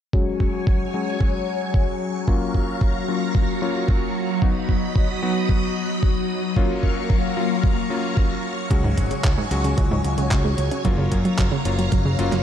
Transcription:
0.13 electric grand piano F#3 G#3 C#4 F#4, string machine F#3 C#5 G#5 C#6, kick
0.40 kick
0.67 kick
0.94 electric grand piano F#3 G#3 C#4 F#4
1.21 kick
1.74 kick
2.28 electric grand piano F#3 A#3 C#4 F4, string machine F5 A#5, kick
2.54 kick
2.81 kick
3.08 electric grand piano F#3 A#3 C#4 F4
3.35 kick
3.62 electric grand piano F#3 A#3 C#4 F4
3.88 kick
4.42 electric grand piano F#3 B3 D#4 F#4, string machine D#5 B5 D#6, kick
4.69 kick
4.96 kick
5.22 electric grand piano F#3 B3 D#4 F#4
5.49 kick
6.03 kick
6.56 electric grand piano F#3 A#3 C#4 F4, string machine A#3 F5 A#5 C#6, kick
6.83 kick
7.10 kick
7.37 electric grand piano F#3 A#3 C#4 F4
7.64 kick
7.90 electric grand piano F#3 A#3 C#4 F4
8.17 kick
8.71 picked electric bass C#2, synth arpeggio sound C#3, electric grand piano F#3 G#3 C#4 F#4, string machine C#5 G#5, kick, closed hi-hat
8.84 synth arpeggio sound G#2
8.97 picked electric bass G#1, kick, closed hi-hat
9.11 synth arpeggio sound C#3, closed hi-hat
9.24 picked electric bass C#2, synth arpeggio sound C#3, kick, clap, closed hi-hat
9.38 synth arpeggio sound G#2
9.51 picked electric bass C#2, electric grand piano F#3 G#3 C#4 F#4, closed hi-hat
9.64 synth arpeggio sound C#3, closed hi-hat
9.78 picked electric bass C#2, synth arpeggio sound C#3, kick, closed hi-hat
9.91 synth arpeggio sound G#2
10.04 picked electric bass C#2, closed hi-hat
10.18 picked electric bass C#2, synth arpeggio sound C#3, closed hi-hat
10.31 picked electric bass C#2, synth arpeggio sound C#3, kick, clap, closed hi-hat
10.45 synth arpeggio sound G#2
10.58 picked electric bass C#2, closed hi-hat
10.71 synth arpeggio sound C#3, closed hi-hat
10.85 picked electric bass F#1, synth arpeggio sound F#3, electric grand piano F#3 A#3 C#4 F4, string machine F5 A#5, kick, closed hi-hat
10.98 synth arpeggio sound C#3
11.12 picked electric bass F#2, kick, closed hi-hat
11.25 synth arpeggio sound F#3, closed hi-hat
11.38 picked electric bass F#1, synth arpeggio sound F#3, kick, clap, closed hi-hat
11.52 synth arpeggio sound C#3
11.65 picked electric bass F#1, electric grand piano F#3 A#3 C#4 F4, closed hi-hat
11.79 synth arpeggio sound F#3, closed hi-hat
11.92 picked electric bass F#1, synth arpeggio sound F#3, kick, closed hi-hat
12.05 synth arpeggio sound C#3
12.19 picked electric bass F#1, electric grand piano F#3 A#3 C#4 F4, closed hi-hat
12.32 picked electric bass F#1, synth arpeggio sound F#3, clap, closed hi-hat

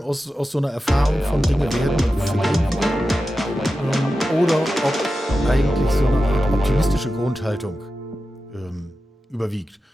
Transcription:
0.88 wobble bass G1, ambient pad A#2 A3 F4, clav A#3 D4 F4 A4, kick, snare, closed hi-hat, riser
1.05 closed hi-hat
1.44 wobble bass F1, kick, closed hi-hat
1.71 wobble bass F1, snare, closed hi-hat
1.99 kick, snare, closed hi-hat
2.16 wobble bass G2
2.27 closed hi-hat
2.44 clav A#3 D4 F4 A4, snare
2.54 kick, closed hi-hat
2.72 wobble bass G1, cross-stick, closed hi-hat
2.82 clav A#3 D4 F4 A4, snare, closed hi-hat
3.00 wobble bass A#1, cross-stick
3.10 clav A#3 D4 F4 A4, ambient pad G4, kick, snare, closed hi-hat
3.27 closed hi-hat
3.38 snare
3.56 wobble bass G1
3.65 kick, snare, closed hi-hat
3.83 wobble bass G1
3.93 snare, closed hi-hat
4.11 wobble bass C2
4.21 clav A#3 D4 F4 A4, kick, snare, closed hi-hat
4.49 snare, closed hi-hat
4.67 wobble bass G2, snare
4.77 clav A#3 D4 F4 A4, kick, snare, closed hi-hat
4.85 snare
4.94 snare, closed hi-hat
4.96 snare
4.99 snare
5.01 snare
5.03 wobble bass G1, ambient pad A#2 F4 A4, clav A#3 D4 F4 A4, kick, snare, crash, impact

